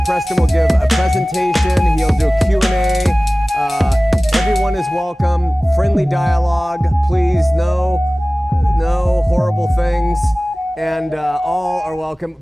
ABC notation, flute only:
X:1
M:4/4
L:1/16
Q:1/4=140
K:C#m
V:1 name="Flute"
g2 f2 e3 d f4 g4 | g2 f2 e3 d f4 g4 | g2 f2 e3 d f4 g4 | g2 f2 e3 d f4 g4 |
g2 f2 e3 d f4 g4 | g2 f2 e3 d f4 g4 | g2 f2 e3 d f4 g4 |]